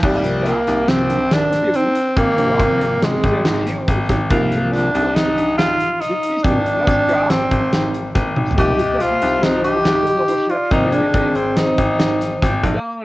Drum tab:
CC |x-----------------------------|------------------------------|------------------------------|------------------------------|
HH |---x--x--x--x--x--x--x--x--x--|x--x--x--x--x--x--x--x--x--x--|x--x--x--x--x--x--x--x--x--x--|x--x--x--x--x--x--x--x--x-----|
SD |---------o--o-----o--o--------|------------o-----o--o-----o--|------o-----o-----o-----------|------------o-----o-----o-----|
T1 |------------------------------|------------------------------|------------------------------|---------------------------o--|
FT |------------------------------|------------------------------|------------------------------|-----------------------------o|
BD |o-----------------------------|o-----o--------o--------o--o--|o-----------------------------|o-----o--------o--------o-----|

CC |------------------------------|------------------------------|
HH |x--x--x--x--x--x--x--x--x--x--|x--x--x--x--x--x--x--x--x--x--|
SD |------------o-----o-----------|------------o-----o--o--o-----|
T1 |------------------------------|------------------------------|
FT |------------------------------|------------------------------|
BD |o-----------------------------|o-----o--------o--------o--o--|